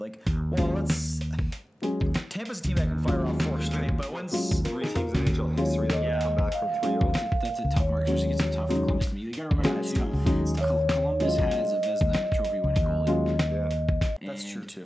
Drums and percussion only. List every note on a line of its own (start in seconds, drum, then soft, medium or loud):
0.27 kick medium
0.27 closed hi-hat medium
0.57 kick medium
0.57 closed hi-hat medium
0.90 snare medium
0.90 closed hi-hat medium
1.21 closed hi-hat medium
1.39 kick medium
1.52 closed hi-hat medium
1.83 closed hi-hat medium
2.01 kick medium
2.14 snare loud
2.14 closed hi-hat medium
2.45 closed hi-hat medium
2.64 closed hi-hat soft
2.77 kick medium
2.77 closed hi-hat medium
3.08 kick medium
3.08 closed hi-hat medium
3.26 snare soft
3.40 snare loud
3.40 closed hi-hat medium
3.71 closed hi-hat medium
3.89 kick medium
4.03 closed hi-hat medium
4.34 closed hi-hat medium
4.51 kick medium
4.65 snare soft
4.65 closed hi-hat medium
4.84 snare medium
4.95 closed hi-hat medium
4.95 mid tom medium
5.15 snare medium
5.15 closed hi-hat soft
5.27 kick loud
5.27 closed hi-hat medium
5.58 closed hi-hat medium
5.90 snare loud
5.90 closed hi-hat medium
6.21 closed hi-hat medium
6.39 kick medium
6.52 closed hi-hat medium
6.83 closed hi-hat medium
7.01 kick loud
7.14 snare loud
7.14 closed hi-hat medium
7.32 kick medium
7.45 closed hi-hat medium
7.76 kick medium
7.76 closed hi-hat medium
8.07 closed hi-hat medium
8.40 snare loud
8.40 closed hi-hat medium
8.71 closed hi-hat medium
8.88 kick medium
9.01 kick medium
9.01 closed hi-hat medium
9.33 closed hi-hat medium
9.51 kick loud
9.64 snare loud
9.64 closed hi-hat medium
9.95 kick medium
9.95 closed hi-hat medium
10.27 kick loud
10.27 closed hi-hat medium
10.57 closed hi-hat medium
10.89 snare loud
10.89 closed hi-hat medium
11.20 closed hi-hat medium
11.38 kick medium
11.51 closed hi-hat medium
11.83 closed hi-hat medium
12.01 kick loud
12.13 snare loud
12.13 closed hi-hat medium
12.32 kick medium
12.45 closed hi-hat medium
12.76 kick loud
12.76 closed hi-hat medium
13.07 closed hi-hat medium
13.26 snare soft
13.39 snare loud
13.39 closed hi-hat medium
13.71 closed hi-hat medium
13.89 kick medium
14.01 kick medium
14.01 snare medium
14.01 closed hi-hat medium